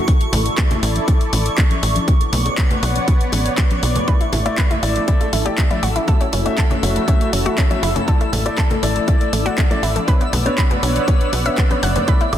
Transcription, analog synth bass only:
0.33 A1
0.83 A1
1.33 A1
1.83 A1
2.33 B1
2.83 B1
3.33 A1
3.83 B1
4.33 A1
4.83 A1
5.33 A1
5.83 A1
6.33 F#1
6.83 F#1
7.33 F#1
7.83 F#1
8.33 A1
8.83 A1
9.33 A1
9.83 A1
10.33 B1
10.83 B1
11.33 B1
11.83 F#1
12.33 A1

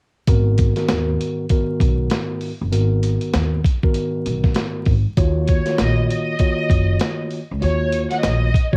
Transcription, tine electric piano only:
0.28 G#2 D#3 B3 F#4 A#4
0.75 G#2 D#3 B3 F#4 A#4
1.51 G#2 D#3 B3 F#4 A#4
2.71 G#2 D#3 B3 F#4 A#4
3.83 G#2 D#3 B3 F#4 A#4
5.17 D#3 A#3 F4 F#4 C#5
5.65 D#3 A#3 F4 F#4 C#5
6.40 D#3 A#3 F4 F#4 C#5
7.61 D#3 A#3 F4 F#4 C#5
8.72 D#3 A#3 F4 F#4

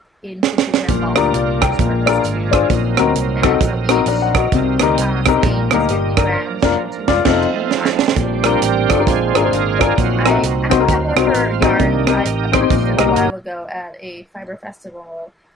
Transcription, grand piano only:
0.88 A#2
1.15 D4 F4 G4 A#4
1.34 F4 D5
1.61 A#4 G5
1.79 A#2
2.06 D4 F4 G#4 A#4
2.51 D4 F4 G#4 C5
2.70 A#2
2.98 C4 D#4 F#4 A#4
3.42 C4 D#4 F#4 A4
3.89 C4 D#4 F#4 A#4
4.08 D4 A#4 A#5
4.22 F#5
4.36 F#4 D#5
4.54 C3
4.80 C4 D#4 G4 A#4
5.26 C4 D#4 G4 A#4
5.45 A#2
5.72 A#3 D#4 G4 A#4
5.90 A#3 G4
6.18 D4 A#4
6.62 A#3 D4 F4 A#4
7.08 F4 D5
7.25 C4 D#4 F4 A4
8.16 A#2
8.44 D4 F4 G4 A#4
8.89 D4 F4 G4 A4
8.98 D4 F4 G4 A#4
9.08 A#2
9.34 D4 F4 G#4 A#4
9.43 D4 F4 G#4 C5
9.79 D4 F4 G#4 A#4
9.97 A#2
10.25 C4 D#4 F#4 A#4
10.70 C4 D#4 F#4 C5
10.78 C4 D#4 F#4 A#4
11.15 C4 D#4 F#4 C5
11.24 C4 D#4 F#4 A#4
11.60 C4 D#4 F#4 A#4
11.79 C3
12.06 C4 D#4 G4 A#4
12.52 C4 D#4 G4 C5
12.60 C4 D#4 G4 C5
12.70 A#2
12.97 A#3 D#4 G4 A#4
13.06 A#3 D#4 G4 A#4

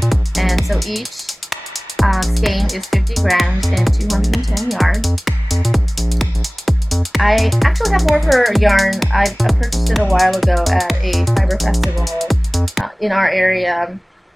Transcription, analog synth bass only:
0.02 A#2
0.12 A#1
0.35 A#1
0.73 A#1
1.99 A#1
2.23 A#1
2.60 A#1
3.16 F2
3.63 F2
3.77 A#2
3.87 A#1
4.10 A#1
4.48 A#1
5.04 F2
5.51 F2
5.65 A#2
5.74 A#1
5.98 A#1
6.35 A#1
6.91 F2
7.38 F2
7.52 A#2
7.62 A#1
7.85 A#1
8.23 A#1
9.40 A#2
9.49 A#1
9.73 A#1
10.10 A#1
10.66 F2
11.13 F2
11.27 A#2
11.37 A#1
11.60 A#1
11.97 A#1
12.54 F2

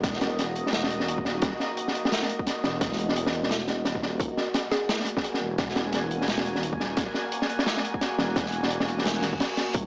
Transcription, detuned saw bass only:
Already playing: E1
1.08 D#1
1.42 D#1
2.64 E1
3.85 D#1
4.20 D#1
5.41 E1
6.62 D#1
6.97 D#1
8.19 E1
9.22 D#1
9.74 D#1

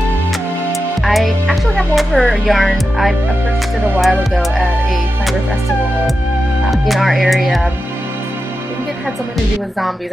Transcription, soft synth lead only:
Already playing: A5
0.34 F5
0.98 D5
2.81 D5
3.22 F5
4.04 G5
4.45 A5
5.69 G5

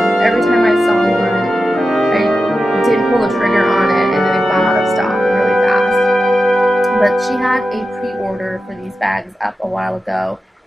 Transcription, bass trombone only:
0.00 G2
0.34 A#2
0.68 A2
1.03 G2
1.38 F2
1.74 C3
2.12 A2
2.49 D3
2.88 C3
3.28 A#2
3.69 C3
4.12 D3
4.57 A2
5.04 G2

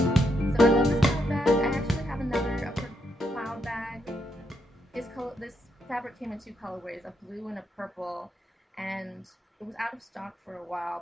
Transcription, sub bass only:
0.17 G1
0.60 F1
1.03 G1
1.47 F1
1.90 G1
2.34 A#1
3.64 F1
4.08 G1
4.50 F1
4.95 A1
5.38 F1
5.63 G1
5.82 F1
6.25 C2
6.69 G1

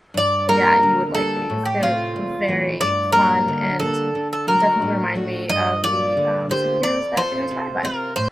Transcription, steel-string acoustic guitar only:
0.14 G2
0.48 G3 A#3 D4
0.83 D3
1.16 G3 A#3 D4
1.50 A2
1.81 C3 A3 C4
2.16 E2
2.48 E3 A3 C4
2.81 G2
3.14 G3 A#3 D4
3.48 D3
3.81 G3 A#3 D4
4.15 D3
4.47 F#3 D4 F#4
4.82 A2
5.15 A3 D4 F#4
5.50 G2
5.83 A#3 F4 G4
6.17 D3
6.49 A#3 F4 G4
6.83 F2
7.16 C4 F4 A4
7.51 C3
7.83 C4 F4 C5
8.17 A2

